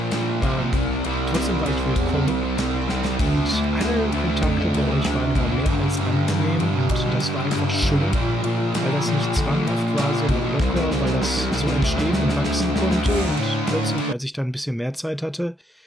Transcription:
Already playing: A#2 A#3
0.00 F3
0.11 A#2 F3 A#3, snare, ride
0.42 A#2 F3 A#3, kick, ride
0.57 F3 A#3
0.73 C2 C3 G3 C4, kick, ride
1.04 C2 C3 G3 C4, ride
1.34 C2 C3 G3 C4, snare, ride
1.64 C2 C3 G3 C4, ride
1.80 G3 C4
1.96 E2, kick, ride
2.10 G3 C4
2.25 C2 C3 G3 C4, ride
2.41 G3 C4
2.57 C2 C3 G3 C4, snare, ride
2.87 C2 C3 G3 C4, snare
3.03 G3 C4, snare
3.19 D2 D3 A3 D4, kick, ride, splash
3.50 D2 D3 A3 D4, ride
3.81 D2 D3 A3 D4, snare, ride
4.11 D2 D3 A3 D4, ride
4.27 A3 D4
4.43 F2, kick, ride
4.58 A3 D4
4.74 D2 D3 A3 D4, ride
4.88 A3 D4
5.04 D2 D3 A3 D4, snare, ride
5.35 D2 D3 A3 D4, kick, ride
5.51 A3 D4
5.66 G2 D3 G3, kick, ride
5.97 G2 D3 G3, ride
6.28 G2 D3 G3, snare, ride
6.59 G2 D3 G3, ride
6.75 D3 G3
6.89 B2, kick, ride
7.05 D3 G3
7.20 G2 D3 G3, ride
7.36 D3 G3
7.51 G2 D3 G3, snare, ride
7.82 G2 D3 G3, kick, ride
7.98 D3 G3
8.12 A#2 F3 A#3, kick, ride
8.43 A#2 F3 A#3, ride
8.74 A#2 F3 A#3, snare, ride
9.05 A#2 F3 A#3, ride
9.21 F3 A#3
9.36 D3, kick, ride
9.51 F3 A#3
9.66 A#2 F3 A#3, ride
9.82 F3 A#3
9.97 A#2 F3 A#3, snare, ride
10.28 A#2 B2 F3 A#3, kick, ride
10.44 F3 A#3
10.59 C2 C3 G3 C4, kick, snare
10.76 snare
10.89 C2 C3 G3 C4, snare
11.06 snare
11.20 C2 C3 G3 C4, snare
11.37 snare
11.51 C2 C3 G3 C4, snare
11.66 G3 C4, snare
11.81 D2 D3 A3 D4, kick, snare
11.96 A3 D4, snare
12.11 D2 D3 A3 D4, snare
12.28 A3 D4, snare
12.43 D2 D3 A3 D4, snare
12.60 snare
12.74 D2 D3 A3 D4, snare
12.90 A3 D4, snare
13.06 D2 D3 A3 D4, kick, crash
13.36 A2 A3 D4, crash
13.67 A2, snare, crash
13.98 A3 D4, crash

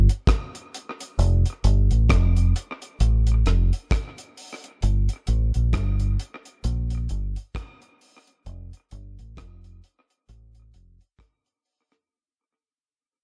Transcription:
0.09 closed hi-hat
0.27 kick, cross-stick, closed hi-hat
0.55 closed hi-hat
0.74 closed hi-hat
1.00 closed hi-hat
1.19 F1, closed hi-hat
1.46 closed hi-hat
1.64 G1, closed hi-hat
1.91 A1, closed hi-hat
2.09 F1, kick, cross-stick, closed hi-hat
2.36 closed hi-hat
2.56 closed hi-hat
2.82 closed hi-hat
3.00 A1, closed hi-hat
3.27 closed hi-hat
3.46 F1, cross-stick, closed hi-hat
3.73 closed hi-hat
3.91 kick, cross-stick, closed hi-hat
4.18 closed hi-hat
4.37 open hi-hat
4.64 closed hi-hat
4.82 G1, closed hi-hat
5.09 closed hi-hat
5.27 A1, closed hi-hat
5.54 A#1, closed hi-hat
5.73 G1, kick, cross-stick, closed hi-hat
6.00 closed hi-hat
6.19 closed hi-hat
6.45 closed hi-hat
6.64 A#1, closed hi-hat
6.90 closed hi-hat
7.09 G1, closed hi-hat
7.36 closed hi-hat
7.55 kick, cross-stick, closed hi-hat
7.82 closed hi-hat
8.01 open hi-hat
8.27 closed hi-hat
8.46 F1, closed hi-hat
8.73 closed hi-hat
8.91 G1, closed hi-hat
9.19 A1, closed hi-hat
9.37 F1, kick, cross-stick, closed hi-hat
9.64 closed hi-hat
9.84 closed hi-hat
10.10 closed hi-hat
10.29 A1, closed hi-hat
10.55 closed hi-hat
10.74 F1, closed hi-hat
11.01 closed hi-hat
11.19 kick, cross-stick, closed hi-hat
11.46 closed hi-hat
11.65 open hi-hat
11.92 cross-stick, closed hi-hat

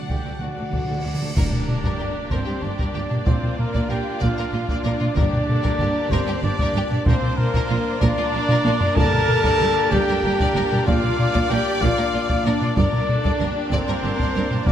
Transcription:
Already playing: D4 D5 F#5, cymbal swell
0.02 D3
0.09 D2 D3 A3 F#4 G4 A4 D5 G5, taiko
0.18 D3
0.25 D2 D3 A3 F#4 A4
0.32 D3
0.39 D2 D3 A3 D4 F#4 F#5
0.47 D3
0.54 D3 A3 F#4 A4
0.58 D2
0.62 D3
0.70 D2 D3 A3 F#4 A4 D5, taiko
0.78 D3
0.84 D3 A3 F#4
0.89 D2 D3 F#4 A4
0.99 D3
1.05 D2 D3 A3 D4 F#4 D5
1.15 D3
1.21 D2 D3 A3 F#4 A4
1.35 G1 G2 A#2 A#3 D4 G4 A#4 D5, taiko, impact
1.52 taiko low-mid
1.68 taiko low-mid
1.84 G2 A#4, taiko
1.99 G1 G2 G4
2.31 G1 G2 C4 G4 A#4 C5, taiko
2.47 G2 G4
2.61 G1 G2 D4 D5
2.79 G2 A#4, taiko
2.95 G1 G2 G4
3.10 G2 D4, taiko low-mid
3.26 A#1 A#2 C4 F4 C5 D5, taiko
3.43 taiko low-mid
3.58 A#3 A#4, taiko low-mid
3.75 A#2 D5, taiko
3.90 A#1 A#2 G4 A#4 G5
4.20 A#1 A#2 F4 D5 F5, taiko
4.38 A#2 A#4
4.52 A#1 A#2 F4
4.69 A#2 D5, taiko
4.84 A#1 A#2 D4 A#4 D5
4.99 A#2 F4, taiko low-mid
5.15 G1 G2 A#2 D4 G4 A#4 D5, taiko
5.33 taiko low-mid
5.48 A4, taiko low-mid
5.63 G2 A#4, taiko
5.80 G1 G2 G4 A#4
6.10 G1 G2 C4 A#4 C5 D5, taiko
6.28 G2 G4
6.43 G1 G2 D4 D5
6.59 G2 A#4, taiko
6.75 G1 G2 G4
6.91 G2 D4, taiko low-mid
7.06 A#1 A#2 A#3 C4 D4 F4 A#4 C5 D5, taiko
7.22 taiko low-mid
7.37 A#3 A#4, taiko low-mid
7.54 A#2 A#4, taiko
7.70 A#1 A#2 F4
7.99 A#1 A#2 D4 A#4 D5, taiko
8.18 A#2 F4
8.33 A#1 A#2 D4
8.49 A#2 A#4, taiko low-mid
8.65 A#1 A#2 F4, taiko high
8.81 A#2 D4, taiko low
8.96 G1 G2 A#2 D4 G4 A4 A#4 D5 A5, taiko
9.13 taiko low-mid
9.28 taiko low-mid
9.44 G2 D5, taiko
9.61 G1 G2 A#4
9.90 G1 G2 G4 A#4 D5 G5, taiko
10.09 G2 A#4
10.24 G1 G2 G4
10.39 G2 D5, taiko
10.55 G1 G2 A#4
10.71 G2 G4, taiko low-mid
10.86 A#1 A#2 F4 D5 F5, taiko
11.04 taiko low-mid
11.19 taiko low-mid
11.33 A#2 D5, taiko
11.50 A#1 A#2 G4 A#4 G5
11.80 A#1 A#2 F4 D5 F5, taiko
11.86 F4
11.97 A#2 A#4
12.13 A#1 A#2 F4
12.28 A#2 D5, taiko
12.44 A#1 A#2 D4 A#4 D5
12.61 A#2 F4, taiko low-mid
12.75 G1 G2 A#2 A#3 D4 A#4 D5, taiko
12.79 D5
12.93 taiko low-mid
13.09 A4, taiko low-mid
13.25 G2 D5, taiko
13.40 G1 G2 G4 A#4
13.71 G1 G2 C4 A#4 C5 D5, taiko
13.87 G2 A#4
14.04 G1 G2 G4
14.19 G2 D5, taiko
14.34 G1 G2 A#4
14.51 G2 G4, taiko low-mid
14.66 A#1 A#2 A#3 A#4 D5, taiko

